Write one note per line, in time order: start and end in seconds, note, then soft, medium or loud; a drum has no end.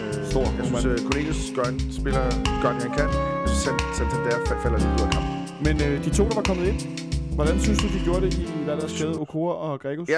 0.00 0.40 F3 medium
0.00 0.40 A3 medium
0.00 0.43 G4 medium
0.00 0.42 E5 medium
0.11 low conga medium
0.11 shaker medium
0.30 0.41 F1 medium
0.30 closed hi-hat soft
0.30 shaker soft
0.41 2.06 G#3 medium
0.41 2.07 C4 medium
0.41 kick loud
0.45 2.08 G4 medium
0.45 2.09 A#4 medium
0.45 closed hi-hat soft
0.45 shaker soft
0.64 low conga medium
0.78 0.93 G#1 medium
0.78 high conga medium
0.78 shaker medium
0.97 closed hi-hat soft
0.97 shaker soft
1.11 finger snap medium
1.11 kick medium
1.11 closed hi-hat soft
1.11 low conga medium
1.11 shaker soft
1.31 1.42 G#1 medium
1.46 shaker medium
1.64 closed hi-hat medium
1.64 low conga medium
1.64 shaker soft
1.78 kick loud
1.78 closed hi-hat soft
1.78 shaker soft
1.97 2.40 G#1 medium
1.97 shaker soft
2.08 3.07 G#3 medium
2.08 3.08 C4 medium
2.08 high conga medium
2.08 low conga medium
2.13 3.10 A#4 medium
2.13 3.09 G5 medium
2.13 shaker medium
2.31 closed hi-hat medium
2.31 shaker soft
2.45 2.59 D#1 medium
2.45 2.87 G#4 loud
2.45 finger snap medium
2.45 kick loud
2.45 closed hi-hat soft
2.45 low conga medium
2.45 shaker soft
2.64 low conga medium
2.80 shaker medium
2.91 3.02 D5 medium
2.98 3.08 G#1 loud
2.98 3.68 C#5 loud
2.98 closed hi-hat medium
2.98 shaker soft
3.08 4.73 F3 medium
3.08 4.74 C#4 medium
3.08 kick loud
3.12 4.75 D#4 medium
3.12 4.76 C#5 medium
3.12 closed hi-hat soft
3.12 low conga medium
3.12 shaker soft
3.45 3.60 C#2 medium
3.45 high conga medium
3.45 shaker medium
3.65 4.48 A#4 medium
3.65 closed hi-hat medium
3.65 low conga medium
3.65 shaker soft
3.78 finger snap medium
3.78 kick loud
3.78 closed hi-hat soft
3.78 shaker soft
3.97 4.08 C#2 loud
4.13 low conga medium
4.13 shaker medium
4.31 closed hi-hat medium
4.31 shaker soft
4.45 4.79 G#4 medium
4.45 kick loud
4.45 closed hi-hat soft
4.45 shaker soft
4.64 5.06 C#2 medium
4.64 low conga medium
4.64 shaker soft
4.77 5.43 F3 medium
4.77 5.43 C#4 medium
4.77 5.44 D#4 medium
4.77 5.42 G4 medium
4.77 5.44 C5 medium
4.77 high conga medium
4.77 low conga medium
4.77 shaker medium
4.98 closed hi-hat medium
4.98 shaker soft
5.12 5.26 G#1 loud
5.12 finger snap loud
5.12 kick loud
5.12 closed hi-hat soft
5.12 low conga medium
5.12 shaker soft
5.47 shaker medium
5.64 5.75 C2 loud
5.64 closed hi-hat medium
5.64 low conga medium
5.64 shaker soft
5.76 7.41 E3 medium
5.76 7.42 C4 medium
5.76 kick medium
5.76 closed hi-hat soft
5.76 shaker soft
5.80 7.43 D4 medium
5.80 7.44 B4 medium
5.97 low conga medium
6.12 6.26 C2 medium
6.12 high conga medium
6.12 low conga medium
6.12 shaker medium
6.31 closed hi-hat medium
6.31 shaker soft
6.45 finger snap medium
6.45 kick loud
6.45 closed hi-hat soft
6.45 shaker soft
6.64 6.75 C2 medium
6.64 low conga medium
6.64 shaker soft
6.79 shaker medium
6.97 closed hi-hat medium
6.97 shaker soft
7.12 kick loud
7.12 closed hi-hat soft
7.12 low conga medium
7.12 shaker soft
7.31 7.80 C2 medium
7.31 shaker soft
7.43 8.41 E3 medium
7.43 8.42 C4 medium
7.43 high conga medium
7.43 shaker medium
7.47 8.43 D4 medium
7.47 8.44 B4 medium
7.64 finger snap soft
7.64 closed hi-hat medium
7.64 low conga medium
7.64 shaker soft
7.79 8.33 G1 medium
7.79 finger snap loud
7.79 kick loud
7.79 closed hi-hat soft
7.79 low conga medium
7.79 shaker soft
7.99 shaker soft
8.12 low conga medium
8.12 shaker medium
8.31 8.42 C2 medium
8.31 closed hi-hat medium
8.31 shaker soft
8.42 9.18 F3 medium
8.42 9.18 A3 medium
8.46 9.18 F2 medium
8.46 9.18 A3 medium
8.46 9.18 E4 medium
8.46 9.18 G4 medium
8.46 shaker soft
8.80 shaker medium
8.99 shaker soft
9.13 shaker soft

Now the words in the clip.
Øh, Stor, jeg synes, mand. øh, Cornelius gør, en, spiller, gør det, han kan. Jeg synes, San- Santander fa- falder lidt ud af kampen. Men øh, de to, der var kommet ind, hvordan synes du, de gjorde det i hvad deres skade, Okora og Gregus?